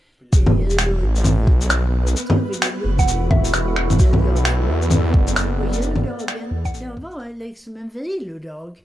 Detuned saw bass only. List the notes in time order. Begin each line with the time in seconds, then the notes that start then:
0.33 E1
1.02 A1
1.47 B1
2.84 F#1
3.08 E1
4.00 B1
4.68 E2
5.14 F#1
6.51 E2
6.74 A1